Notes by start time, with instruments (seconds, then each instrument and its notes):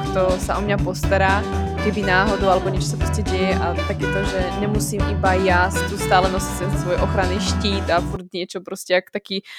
Already playing: tenor saxophone G4, trumpet G4
0.04 picked electric bass B1, clean electric guitar D3, tine electric piano G3 B3 D4 F#4, snare, closed hi-hat, high conga
0.17 muted clean electric guitar stroke, closed hi-hat
0.29 clean electric guitar G3 D4 F#4 B4, kick, snare, closed hi-hat, high conga
0.42 picked electric bass B1, clean electric guitar C#3, muted clean electric guitar stroke, kick, snare, closed hi-hat
0.53 clean electric guitar G3 D4 F#4 B4, closed hi-hat
0.67 picked electric bass C#3, tine electric piano G3 B3 D4 E4, high conga
0.78 clean electric guitar D3, muted clean electric guitar stroke, kick, closed hi-hat, low conga
0.92 muted clean electric guitar stroke
1.03 picked electric bass E2, baritone saxophone E2, clean electric guitar D3 G3 D4 F#4 B4, tenor saxophone E4, trumpet E4, kick, closed hi-hat, low conga
1.17 tine electric piano G3 B3 D4 F#4
1.27 picked electric bass E2, baritone saxophone G2, clean electric guitar G3 D4 F#4 B4, trumpet G4, tenor saxophone G4, snare, closed hi-hat
1.42 clean electric guitar G3, muted clean electric guitar stroke, snare, closed hi-hat
1.52 picked electric bass E2, muted clean electric guitar stroke, closed hi-hat, high conga
1.66 picked electric bass E2, muted clean electric guitar stroke, closed hi-hat
1.76 baritone saxophone D3, clean electric guitar E3 G3 D4 F#4 B4, tine electric piano G3 B3 D4 F#4, trumpet D5, tenor saxophone D5, open hi-hat, high conga
1.91 muted clean electric guitar stroke, snare
2.01 picked electric bass B1, baritone saxophone B2, clean electric guitar D3, trumpet B4, tenor saxophone B4, closed hi-hat, high conga
2.16 muted clean electric guitar stroke
2.26 tine electric piano G3 B3 D4 F#4, clean electric guitar G3 D4 F#4 B4, kick, snare, closed hi-hat, high conga
2.41 picked electric bass B1, baritone saxophone G2, clean electric guitar C#3, tenor saxophone G4, trumpet G4, muted clean electric guitar stroke, kick, snare, closed hi-hat
2.51 clean electric guitar G3 D4 F#4 B4, snare, closed hi-hat
2.65 picked electric bass C#3, closed hi-hat, high conga
2.76 clean electric guitar D3, muted clean electric guitar stroke, kick, open hi-hat, low conga
2.90 tine electric piano G3 B3 D4 F#4, muted clean electric guitar stroke
3.00 picked electric bass E2, baritone saxophone E2, clean electric guitar D3 G3 D4 F#4 B4, tenor saxophone E4, kick, closed hi-hat, low conga
3.04 trumpet E4
3.14 closed hi-hat
3.25 picked electric bass E2, baritone saxophone G2, clean electric guitar G3 D4 F#4 B4, tenor saxophone G4, trumpet G4, kick, snare, closed hi-hat
3.39 clean electric guitar F#3, tine electric piano G3 B3 D4 F#4, muted clean electric guitar stroke, closed hi-hat
3.49 picked electric bass E2, muted clean electric guitar stroke, snare, closed hi-hat, high conga
3.64 picked electric bass E2, muted clean electric guitar stroke
3.75 baritone saxophone D3, clean electric guitar E3 G3 D4 F#4, trumpet D5, tenor saxophone D5, muted clean electric guitar stroke, open hi-hat, high conga
3.89 muted clean electric guitar stroke, closed hi-hat, low conga
3.99 picked electric bass B1, baritone saxophone B2, clean electric guitar D3, tine electric piano G3 B3 D4 F#4, trumpet B4, tenor saxophone B4, closed hi-hat, high conga
4.14 muted clean electric guitar stroke, closed hi-hat
4.23 clean electric guitar G3 D4 F#4 B4, kick, snare, closed hi-hat, high conga
4.39 picked electric bass B1, baritone saxophone G2, clean electric guitar C#3, trumpet G4, tenor saxophone G4, muted clean electric guitar stroke, kick, snare, closed hi-hat
4.49 clean electric guitar G3 D4 F#4 B4, closed hi-hat
4.62 picked electric bass C#3, tine electric piano G3 B3 D4 F#4, high conga
4.73 clean electric guitar D3, muted clean electric guitar stroke, kick, closed hi-hat, high conga, low conga
4.88 muted clean electric guitar stroke
4.97 baritone saxophone D2, picked electric bass E2, clean electric guitar D3 G3 D4 F#4 B4, tenor saxophone D4, trumpet D4, kick, closed hi-hat, low conga
5.12 tine electric piano G3 B3 D4 F#4
5.24 picked electric bass E2, baritone saxophone E2, clean electric guitar G3 D4 F#4 B4, tenor saxophone E4, trumpet E4, snare, closed hi-hat
5.37 clean electric guitar F#3, muted clean electric guitar stroke, snare, closed hi-hat
5.47 picked electric bass E2, muted clean electric guitar stroke, closed hi-hat, high conga
5.62 picked electric bass E2, muted clean electric guitar stroke, closed hi-hat
5.72 clean electric guitar E3 G3 D4 F#4 B4, tine electric piano G3 B3 D4 F#4, tenor saxophone B4, open hi-hat, high conga
5.76 baritone saxophone B2, trumpet B4
5.87 muted clean electric guitar stroke, snare
5.97 picked electric bass B1, baritone saxophone A2, clean electric guitar D3, tenor saxophone A4, trumpet A4, closed hi-hat, high conga
6.11 muted clean electric guitar stroke
6.22 baritone saxophone D2, clean electric guitar G3 D4 F#4 B4, tine electric piano G3 B3 D4 F#4, trumpet D4, tenor saxophone D4, kick, snare, closed hi-hat, high conga
6.36 picked electric bass B1, clean electric guitar C#3, muted clean electric guitar stroke, kick, snare, closed hi-hat
6.47 clean electric guitar G3 D4 F#4 B4, closed hi-hat
6.61 picked electric bass C#3, closed hi-hat, high conga
6.72 baritone saxophone E2, clean electric guitar D3, tenor saxophone E4, trumpet E4, muted clean electric guitar stroke, kick, open hi-hat, high conga, low conga
6.85 tine electric piano G3 B3 D4 F#4, muted clean electric guitar stroke
6.97 picked electric bass E2, clean electric guitar D3 G3 D4 F#4 B4, kick, closed hi-hat, low conga
7.11 closed hi-hat
7.21 picked electric bass E2, clean electric guitar G3 D4 F#4 B4, kick, snare, closed hi-hat
7.36 clean electric guitar F#3, tine electric piano G3 B3 D4 F#4, muted clean electric guitar stroke, closed hi-hat
7.46 picked electric bass E2, muted clean electric guitar stroke, snare, closed hi-hat, high conga
7.60 picked electric bass E2, muted clean electric guitar stroke
7.71 clean electric guitar E3 G3 D4 F#4 B4, open hi-hat, high conga
7.86 muted clean electric guitar stroke, snare, closed hi-hat
7.97 picked electric bass B1, clean electric guitar D3, tine electric piano G3 B3 D4 F#4, closed hi-hat
8.11 muted clean electric guitar stroke, closed hi-hat